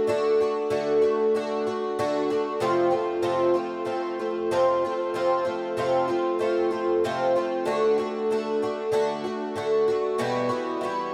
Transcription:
0.07 0.39 D3 medium
0.07 0.40 A3 medium
0.07 0.40 D4 medium
0.07 0.39 F#4 medium
0.40 0.69 A3 soft
0.40 0.70 D4 medium
0.40 0.70 F#4 medium
0.70 1.02 D3 medium
0.70 1.02 A3 medium
0.70 1.01 D4 medium
0.70 1.00 F#4 medium
1.02 1.34 A3 medium
1.02 1.34 D4 medium
1.02 1.34 F#4 medium
1.35 1.66 D3 medium
1.35 1.67 A3 medium
1.35 1.66 D4 medium
1.35 1.65 F#4 medium
1.67 1.98 A3 soft
1.67 1.98 D4 soft
1.67 1.98 F#4 medium
1.99 2.30 D3 medium
1.99 2.30 A3 medium
1.99 2.29 D4 medium
1.99 2.29 F#4 medium
2.30 2.61 A3 soft
2.30 2.62 D4 medium
2.30 2.61 F#4 medium
2.60 2.92 F2 medium
2.60 2.93 C3 medium
2.60 2.92 F3 medium
2.60 2.91 A3 medium
2.60 2.90 C4 medium
2.60 2.89 F4 medium
2.91 3.22 F3 soft
2.91 3.22 A3 medium
2.91 3.22 C4 soft
2.91 3.23 F4 medium
3.22 3.55 F2 medium
3.22 3.55 C3 medium
3.22 3.55 F3 medium
3.22 3.54 A3 medium
3.22 3.54 C4 medium
3.22 3.53 F4 medium
3.54 3.84 F3 soft
3.54 3.84 A3 soft
3.54 3.85 C4 medium
3.54 3.86 F4 medium
3.85 4.18 F3 medium
3.85 4.18 A3 medium
3.85 4.18 C4 medium
3.85 4.18 F4 medium
4.19 4.51 F3 soft
4.19 4.51 A3 soft
4.19 4.51 C4 soft
4.19 4.51 F4 soft
4.51 4.83 F2 medium
4.51 4.83 C3 medium
4.51 4.83 F3 medium
4.51 4.83 A3 medium
4.51 4.83 C4 medium
4.51 4.83 F4 medium
4.85 5.14 F3 medium
4.85 5.14 A3 medium
4.85 5.15 C4 medium
4.85 5.15 F4 medium
5.14 5.46 F2 medium
5.14 5.46 C3 medium
5.14 5.45 F3 medium
5.14 5.45 A3 medium
5.14 5.44 C4 medium
5.14 5.44 F4 medium
5.45 5.77 F3 soft
5.45 5.77 A3 soft
5.45 5.77 C4 medium
5.45 5.77 F4 medium
5.77 6.09 F2 medium
5.77 6.09 C3 medium
5.77 6.09 F3 medium
5.77 6.08 A3 medium
5.77 6.08 C4 medium
5.77 6.06 F4 medium
6.08 6.38 F3 soft
6.08 6.39 A3 soft
6.08 6.39 C4 medium
6.08 6.40 F4 medium
6.39 6.71 F3 medium
6.39 6.71 A3 medium
6.39 6.71 C4 medium
6.39 6.69 F4 medium
6.71 7.04 F3 soft
6.71 7.04 A3 soft
6.71 7.04 C4 soft
6.71 7.03 F4 soft
7.04 7.36 F2 medium
7.04 7.36 C3 medium
7.04 7.36 F3 medium
7.04 7.36 A3 medium
7.04 7.35 C4 medium
7.04 7.35 F4 medium
7.36 7.65 F3 soft
7.36 7.65 A3 medium
7.36 7.67 C4 medium
7.36 7.67 F4 medium
7.65 7.98 D3 medium
7.65 7.98 A3 medium
7.65 7.98 D4 medium
7.65 7.96 F#4 medium
7.98 8.31 A3 soft
7.98 8.31 D4 medium
7.98 8.30 F#4 medium
8.31 8.62 D3 medium
8.31 8.63 A3 medium
8.31 8.62 D4 medium
8.31 8.61 F#4 medium
8.62 8.91 A3 soft
8.62 8.92 D4 medium
8.62 8.93 F#4 medium
8.92 9.24 D3 medium
8.92 9.25 A3 medium
8.92 9.24 D4 medium
8.92 9.23 F#4 medium
9.24 9.55 A3 soft
9.24 9.57 D4 soft
9.24 9.56 F#4 soft
9.56 9.88 D3 medium
9.56 9.89 A3 medium
9.56 9.88 D4 medium
9.56 9.87 F#4 medium
9.88 10.19 A3 soft
9.88 10.19 D4 medium
9.88 10.20 F#4 medium
10.18 10.51 E2 medium
10.18 10.51 B2 medium
10.18 10.51 E3 medium
10.18 10.50 G3 medium
10.18 10.48 B3 medium
10.18 10.48 F#4 loud
10.49 10.80 E3 medium
10.49 10.82 G3 soft
10.49 10.82 B3 medium
10.49 10.82 F#4 medium
10.81 11.13 E3 medium
10.81 11.13 G3 medium
10.81 11.13 B3 medium
10.81 11.12 F#4 medium

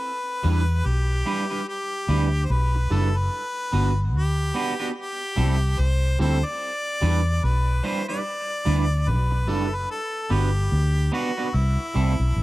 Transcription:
0.00 0.88 B4 loud
0.43 0.81 E2 medium
0.43 0.61 G3 medium
0.43 0.61 D4 medium
0.43 0.62 E4 medium
0.43 0.62 B4 medium
0.86 1.22 B1 medium
0.86 1.68 G4 loud
1.26 1.43 G3 medium
1.26 1.44 D4 medium
1.26 1.44 E4 medium
1.26 1.44 B4 medium
1.50 1.61 G3 medium
1.50 1.60 D4 medium
1.50 1.60 E4 medium
1.50 1.60 B4 medium
1.69 2.47 G4 loud
2.08 2.45 D2 medium
2.08 2.26 G3 medium
2.08 2.26 D4 medium
2.08 2.27 E4 medium
2.08 2.27 B4 medium
2.45 2.53 C5 medium
2.50 2.87 B1 medium
2.50 2.94 B4 loud
2.75 muted clean electric guitar stroke soft
2.90 3.28 F#1 medium
2.90 3.08 G3 medium
2.90 3.08 D4 medium
2.90 3.09 E4 medium
2.90 3.19 A4 medium
2.90 3.09 B4 loud
3.17 3.99 B4 medium
3.72 4.14 G1 medium
3.72 3.90 B3 medium
3.72 3.91 D4 medium
3.72 3.91 F#4 medium
3.72 3.91 B4 medium
4.14 4.51 D2 medium
4.14 4.93 G4 medium
4.54 4.72 B3 medium
4.54 4.73 D4 medium
4.54 4.73 F#4 medium
4.54 4.73 B4 medium
4.79 4.90 B3 medium
4.79 4.89 D4 medium
4.79 4.89 F#4 medium
4.79 4.89 B4 medium
4.98 5.82 G4 medium
5.36 5.74 C2 medium
5.36 5.54 G3 medium
5.36 5.55 C4 medium
5.36 5.55 E4 loud
5.36 5.55 A4 medium
5.79 6.16 C2 medium
5.79 6.20 C5 medium
6.19 6.42 D2 medium
6.19 6.37 G3 medium
6.19 6.37 C4 medium
6.19 6.38 E4 medium
6.19 6.38 A4 loud
6.19 6.47 C5 loud
6.45 7.46 D5 loud
7.01 7.39 E2 medium
7.01 7.19 G3 medium
7.01 7.20 D4 loud
7.01 7.20 E4 medium
7.01 7.20 B4 medium
7.44 7.80 B1 medium
7.44 7.87 B4 medium
7.83 8.01 G3 medium
7.83 8.02 D4 medium
7.83 8.02 E4 medium
7.83 8.02 B4 loud
7.83 8.09 C5 medium
8.08 8.19 G3 medium
8.08 8.18 D4 medium
8.08 8.18 E4 medium
8.08 8.18 B4 medium
8.08 9.10 D5 loud
8.65 9.09 D2 medium
8.65 8.83 G3 medium
8.65 8.84 D4 medium
8.65 8.84 E4 medium
8.65 8.84 B4 loud
9.08 9.49 B1 medium
9.08 9.51 B4 medium
9.31 muted clean electric guitar stroke soft
9.48 9.86 F#1 medium
9.48 9.66 G3 medium
9.48 9.66 D4 medium
9.48 9.66 E4 medium
9.48 9.76 A4 medium
9.48 9.66 B4 medium
9.75 9.90 B4 medium
9.91 10.34 A4 medium
10.30 10.68 G1 medium
10.30 10.48 B3 medium
10.30 10.48 D4 medium
10.30 10.48 F#4 medium
10.30 11.13 G4 medium
10.30 10.49 B4 medium
10.72 11.09 D2 medium
11.12 11.30 B3 medium
11.12 11.30 D4 medium
11.12 11.30 F#4 medium
11.12 11.57 F#4 medium
11.12 11.31 B4 medium
11.37 11.47 B3 medium
11.37 11.47 D4 medium
11.37 11.47 F#4 medium
11.37 11.47 B4 medium
11.54 11.76 C2 medium
11.54 12.43 E4 medium
11.94 12.17 C2 medium
11.94 12.12 G3 medium
11.94 12.13 C4 medium
11.94 12.13 E4 medium
11.94 12.13 A4 medium
12.20 12.34 B1 medium
12.36 12.43 A1 medium

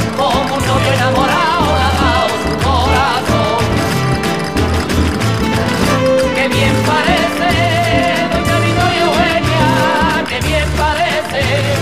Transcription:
0.00 4.97 G2 medium
0.00 4.98 D3 medium
0.30 0.53 A3 medium
0.30 0.51 A4 medium
0.30 frame drum medium
0.53 0.75 B3 medium
0.53 0.76 B4 medium
0.74 0.79 D4 medium
0.74 0.78 D5 medium
0.74 0.81 E5 medium
0.74 frame drum medium
0.80 0.85 D4 medium
0.80 0.86 D5 medium
0.84 1.18 C4 medium
0.84 1.16 C5 medium
1.17 1.37 D4 medium
1.17 1.42 D5 medium
1.17 frame drum medium
1.38 1.59 F4 medium
1.38 1.60 F5 medium
1.59 2.02 G4 medium
1.59 1.99 G5 loud
1.59 frame drum medium
2.01 2.23 E4 medium
2.01 2.41 E5 medium
2.01 frame drum medium
2.22 2.42 B3 medium
2.44 frame drum medium
2.85 3.06 A3 medium
2.85 3.05 A4 medium
2.85 frame drum medium
3.06 3.28 B3 medium
3.06 3.16 B4 medium
3.27 3.71 D4 medium
3.27 3.67 D5 loud
3.27 frame drum medium
3.69 4.71 G3 medium
3.69 4.72 G4 medium
3.69 frame drum medium
4.12 frame drum medium
4.34 frame drum soft
4.55 frame drum medium
4.97 10.01 G2 medium
4.97 10.01 D3 medium
4.97 frame drum medium
5.39 5.58 A3 medium
5.39 5.59 A3 medium
5.39 5.59 A4 medium
5.39 frame drum medium
5.59 5.79 B3 medium
5.59 5.81 B3 medium
5.59 5.80 B4 medium
5.80 5.91 D4 medium
5.80 5.93 D4 medium
5.80 frame drum medium
5.85 5.93 D5 loud
5.91 6.25 C4 medium
5.91 6.24 C4 medium
5.97 6.28 C5 medium
6.23 6.37 B3 medium
6.23 6.35 B3 medium
6.23 6.34 B4 loud
6.23 frame drum medium
6.33 6.55 B3 medium
6.33 6.43 A4 medium
6.37 6.56 B3 medium
6.37 6.49 B4 medium
6.50 6.62 B4 medium
6.55 6.87 A3 medium
6.55 6.86 A3 medium
6.60 6.89 A4 medium
6.65 frame drum medium
6.86 7.06 B3 medium
6.86 7.08 B3 medium
6.91 7.08 B4 medium
7.07 7.36 D4 medium
7.07 7.37 D4 medium
7.07 frame drum medium
7.11 7.39 D5 medium
7.50 frame drum loud
7.91 8.11 C4 medium
7.91 8.12 C4 medium
7.91 8.14 C5 medium
7.91 frame drum medium
8.12 8.34 B3 medium
8.12 8.32 B3 medium
8.12 8.33 B4 medium
8.32 8.52 D4 medium
8.32 8.56 D4 medium
8.32 8.77 D5 medium
8.32 frame drum medium
8.53 8.76 E4 medium
8.75 9.16 F4 medium
8.75 8.88 F4 medium
8.75 9.20 F5 loud
8.75 frame drum medium
8.89 9.02 F4 medium
9.03 9.15 F4 medium
9.16 9.36 E4 medium
9.16 9.41 E4 medium
9.16 9.39 E5 medium
9.16 frame drum medium
9.38 9.60 D4 medium
9.38 9.62 D5 medium
9.38 frame drum soft
9.59 9.79 C4 medium
9.59 9.82 C4 medium
9.59 9.80 C5 medium
9.59 frame drum medium
9.79 10.00 D4 medium
9.79 10.02 D4 medium
9.79 10.00 D5 medium
10.01 10.25 G2 medium
10.01 10.25 D3 medium
10.01 frame drum medium

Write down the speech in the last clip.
como un novio enamorado le ha dado su corazón. Que bien parece, doña Victoria Eugenia, que bien parece,